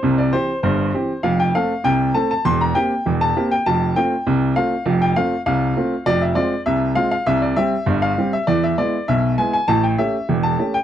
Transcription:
X:1
M:2/4
L:1/16
Q:1/4=100
K:Flyd
V:1 name="Upright piano"
c d c2 c4 | f g f2 g2 a a | c' _b g3 a2 g | a2 g4 f2- |
f g f2 f4 | d e d2 e2 f f | e d e3 f2 e | d e d2 e2 ^g g |
a g e3 a2 g |]
V:2 name="Upright piano"
[C,,C,]2 [E,CG]2 [G,,,G,,]2 [E,CG]2 | [F,,,F,,]2 [A,CA]2 [C,,C,]2 [A,CA]2 | [E,,,E,,]2 [_B,CG]2 [E,,,E,,]2 [B,CG]2 | [F,,,F,,]2 [A,CF]2 [C,,C,]2 [A,CF]2 |
[F,,,F,,]2 [A,CF]2 [C,,C,]2 [A,CF]2 | [F,,,F,,]2 [_A,CF]2 [C,,C,]2 [A,CF]2 | [C,,C,]2 [G,CG]2 [G,,,G,,]2 [G,CG]2 | [E,,E,]2 [^G,B,E]2 [B,,,B,,]2 [G,B,E]2 |
[A,,,A,,]2 [A,^CG]2 [E,,,E,,]2 [A,CG]2 |]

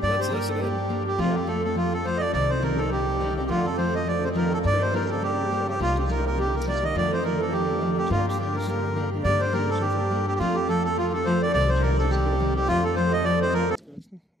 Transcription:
X:1
M:4/4
L:1/16
Q:"Swing" 1/4=208
K:Gm
V:1 name="Accordion"
d2 c2 B2 A2 G6 G2 | F2 G2 A2 A2 F2 A2 c3/2 e/2 d2 | d2 c2 B2 A2 G6 G3/2 G/2 | F2 A2 c2 e2 d2 c2 B2 A2 |
d2 c2 B3/2 B/2 A2 G6 G2 | F2 G2 B2 B2 G2 B2 d2 e2 | d2 c2 B2 A2 G6 G2 | F2 G2 G2 B2 B6 z2 |
d2 c2 B2 A2 G6 G3/2 G/2 | F2 G2 A2 A2 F2 A2 c2 d2 | d2 c2 B2 A2 G6 G2 | F2 A2 c2 e2 d2 c2 B2 A2 |]
V:2 name="Steel-string acoustic guitar"
[G,B,DG]2 [B,DG]2 [G,B,DG]2 [B,DG]2 [G,B,DG]2 [B,DG]2 [G,B,DG]2 [B,DG]2 | [F,A,CF]2 [A,CF]2 [F,A,CF]2 [A,CF]2 [F,A,CF]2 [A,CF]2 [F,A,CF]2 [A,CF]2 | [C,E,G,CE]2 [G,CE]2 [C,E,G,CE]2 [G,CE]2 [E,G,CE]2 [G,CE]2 [C,E,G,CE]2 [G,CE]2 | [F,A,CF]2 [A,CF]2 [F,A,CF]2 [A,CF]2 [F,A,CF]2 [A,CF]2 [F,A,CF]2 [A,CF]2 |
[G,B,DG]2 [B,DG]2 [G,B,DG]2 [B,DG]2 [G,B,DG]2 [B,DG]2 [G,B,DG]2 [B,DG]2 | [C,G,B,EG]2 [B,EG]2 [C,G,B,EG]2 [B,EG]2 [G,B,EG]2 [B,EG]2 [C,G,B,EG]2 [B,EG]2 | [F,A,CF]2 [A,CF]2 [F,A,CF]2 [A,CF]2 [F,A,CF]2 [A,CF]2 [F,A,CF]2 [A,CF]2 | [G,B,DG]2 [B,DG]2 [G,B,DG]2 [B,DG]2 [G,B,DG]2 [B,DG]2 [G,B,DG]2 [B,DG]2 |
[G,B,DG]2 [B,DG]2 [G,B,DG]2 [B,DG]2 [G,B,DG]2 [B,DG]2 [G,B,DG]2 [B,DG]2 | [F,A,CF]2 [A,CF]2 [F,A,CF]2 [A,CF]2 [F,A,CF]2 [A,CF]2 [F,A,CF]2 [A,CF]2 | [C,E,G,CE]2 [G,CE]2 [C,E,G,CE]2 [G,CE]2 [E,G,CE]2 [G,CE]2 [C,E,G,CE]2 [G,CE]2 | [F,A,CF]2 [A,CF]2 [F,A,CF]2 [A,CF]2 [F,A,CF]2 [A,CF]2 [F,A,CF]2 [A,CF]2 |]
V:3 name="Upright bass" clef=bass
G,,16 | F,,16 | C,,16 | F,,16 |
G,,16 | C,,16 | F,,16 | G,,16 |
G,,16 | F,,16 | C,,16 | F,,16 |]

